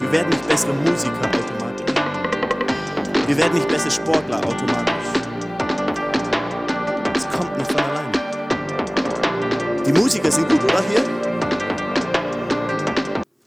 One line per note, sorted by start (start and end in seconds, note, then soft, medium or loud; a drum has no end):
0.00 0.31 G1 loud
0.00 2.65 D3 medium
0.00 2.65 G3 medium
0.00 2.65 A#3 medium
0.00 0.87 D4 medium
0.00 0.14 G4 medium
0.00 2.67 C5 medium
0.14 1.23 G4 medium
0.14 closed hi-hat medium
0.32 1.40 A#1 loud
0.32 kick medium
0.32 snare medium
0.32 closed hi-hat medium
0.42 open hi-hat medium
0.45 open hi-hat medium
0.48 snare loud
0.48 closed hi-hat medium
0.48 open hi-hat soft
0.87 1.05 D4 medium
0.87 snare medium
0.87 closed hi-hat medium
1.05 1.95 D4 medium
1.05 closed hi-hat medium
1.23 2.32 G4 medium
1.23 kick loud
1.23 closed hi-hat medium
1.34 snare medium
1.41 2.49 G1 medium
1.41 open hi-hat medium
1.60 closed hi-hat medium
1.78 closed hi-hat medium
1.88 snare medium
1.88 open hi-hat medium
1.96 2.14 D4 medium
1.96 cross-stick medium
1.96 snare loud
1.96 closed hi-hat medium
2.06 cross-stick medium
2.14 3.41 D4 medium
2.14 closed hi-hat soft
2.24 cross-stick medium
2.32 2.68 G4 medium
2.32 cross-stick medium
2.32 closed hi-hat medium
2.43 kick medium
2.43 cross-stick medium
2.51 2.67 G1 loud
2.51 cross-stick loud
2.51 closed hi-hat medium
2.61 cross-stick medium
2.69 3.22 G1 loud
2.69 13.24 D3 medium
2.69 13.24 G3 medium
2.69 13.24 A#3 medium
2.69 3.78 G4 medium
2.69 8.49 G4 medium
2.69 13.24 D5 medium
2.69 kick loud
2.69 snare medium
2.69 closed hi-hat medium
2.69 crash loud
2.87 closed hi-hat medium
2.97 kick loud
3.05 closed hi-hat medium
3.15 snare medium
3.17 snare medium
3.19 snare medium
3.21 3.99 A#1 loud
3.21 kick medium
3.21 snare soft
3.21 closed hi-hat medium
3.29 closed hi-hat medium
3.34 open hi-hat medium
3.41 3.59 D4 medium
3.41 3.48 G4 medium
3.41 snare loud
3.41 closed hi-hat medium
3.52 3.57 G4 medium
3.60 4.50 D4 medium
3.60 closed hi-hat soft
3.70 snare medium
3.78 4.86 G4 medium
3.78 closed hi-hat medium
3.96 4.31 A1 loud
3.96 open hi-hat soft
4.06 open hi-hat medium
4.14 kick loud
4.14 snare medium
4.14 closed hi-hat medium
4.32 4.67 G1 loud
4.32 4.39 D4 medium
4.32 closed hi-hat medium
4.37 closed hi-hat medium
4.42 4.48 D4 medium
4.42 kick loud
4.42 closed hi-hat soft
4.47 closed hi-hat soft
4.50 4.68 D4 medium
4.50 closed hi-hat medium
4.69 5.58 A#1 loud
4.69 5.59 D4 medium
4.69 kick medium
4.69 snare medium
4.69 closed hi-hat medium
4.74 closed hi-hat medium
4.79 open hi-hat medium
4.87 5.96 G4 medium
4.87 snare loud
4.87 closed hi-hat medium
5.05 open hi-hat medium
5.15 snare medium
5.23 closed hi-hat medium
5.41 closed hi-hat medium
5.60 6.13 G1 loud
5.60 5.78 D4 medium
5.60 kick loud
5.60 closed hi-hat medium
5.70 snare medium
5.78 6.69 D4 medium
5.78 closed hi-hat medium
5.88 kick loud
5.96 7.05 G4 medium
5.96 closed hi-hat medium
6.14 7.22 A#1 loud
6.14 kick medium
6.14 snare medium
6.14 closed hi-hat medium
6.19 closed hi-hat medium
6.24 open hi-hat medium
6.33 snare loud
6.33 closed hi-hat medium
6.51 closed hi-hat soft
6.69 6.87 D4 medium
6.69 snare soft
6.69 closed hi-hat medium
6.87 7.77 D4 medium
6.87 open hi-hat soft
6.97 open hi-hat medium
7.05 8.50 G4 medium
7.05 kick loud
7.05 closed hi-hat medium
7.15 snare medium
7.23 7.58 G1 loud
7.23 closed hi-hat medium
7.34 kick loud
7.42 closed hi-hat medium
7.60 kick medium
7.65 closed hi-hat medium
7.70 snare medium
7.70 open hi-hat medium
7.78 9.23 D4 medium
7.78 snare loud
7.78 closed hi-hat medium
7.96 open hi-hat medium
8.14 9.49 G5 medium
8.14 snare medium
8.14 closed hi-hat medium
8.33 closed hi-hat medium
8.51 9.04 G1 loud
8.51 9.41 G4 medium
8.51 13.24 C5 medium
8.51 kick loud
8.51 snare medium
8.51 closed hi-hat medium
8.69 closed hi-hat medium
8.79 kick loud
8.87 closed hi-hat medium
8.97 snare medium
9.05 10.13 A#1 loud
9.05 kick medium
9.05 closed hi-hat soft
9.10 closed hi-hat medium
9.15 open hi-hat medium
9.23 10.32 D4 medium
9.23 9.30 G4 medium
9.23 snare loud
9.23 closed hi-hat medium
9.33 9.38 G4 medium
9.42 9.59 G4 medium
9.42 closed hi-hat soft
9.52 snare medium
9.60 9.68 F4 loud
9.60 10.50 G4 medium
9.60 closed hi-hat medium
9.70 9.96 F4 medium
9.78 open hi-hat soft
9.88 open hi-hat medium
9.96 kick loud
9.96 snare medium
9.96 closed hi-hat medium
10.14 10.49 G1 loud
10.14 closed hi-hat medium
10.24 kick loud
10.32 11.41 D4 medium
10.32 closed hi-hat medium
10.51 11.40 A#1 medium
10.51 10.69 G4 medium
10.51 kick medium
10.51 snare medium
10.51 closed hi-hat soft
10.56 closed hi-hat medium
10.61 open hi-hat medium
10.69 11.59 G4 medium
10.69 snare loud
10.69 closed hi-hat medium
10.87 open hi-hat soft
10.92 open hi-hat soft
10.97 snare medium
10.97 open hi-hat soft
11.01 closed hi-hat medium
11.01 open hi-hat medium
11.23 closed hi-hat medium
11.42 11.95 G1 loud
11.42 12.50 D4 medium
11.42 kick loud
11.42 closed hi-hat medium
11.52 snare medium
11.60 11.78 G4 medium
11.60 closed hi-hat medium
11.70 kick loud
11.78 12.68 G4 medium
11.78 closed hi-hat medium
11.96 13.04 A#1 loud
11.96 kick medium
11.96 snare medium
11.96 closed hi-hat soft
12.01 closed hi-hat medium
12.01 open hi-hat medium
12.14 snare loud
12.14 closed hi-hat medium
12.32 closed hi-hat soft
12.51 13.24 D4 medium
12.51 snare medium
12.51 closed hi-hat medium
12.69 12.87 G4 medium
12.69 open hi-hat soft
12.79 open hi-hat medium
12.87 13.24 G4 medium
12.87 kick loud
12.87 closed hi-hat medium
12.97 snare medium
13.05 13.24 G1 loud
13.05 closed hi-hat medium
13.15 kick loud